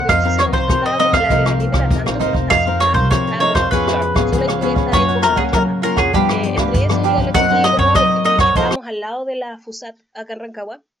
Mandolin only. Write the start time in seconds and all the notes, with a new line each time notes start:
0.09 F5
0.39 C#5
0.53 C5
0.86 D#5
1.00 D#5
1.14 F5
2.50 F5
2.80 C#5
2.94 C5
3.11 C#5
3.40 C#5
3.55 C5
3.71 B4
4.93 C#5
5.23 A#4
5.37 G#4
5.54 A#4
5.83 A#4
5.98 G#4
6.15 G4
7.35 F#5
7.64 D#5
7.79 C#5
7.96 D#5
8.25 D#5
8.40 C#5
8.57 C5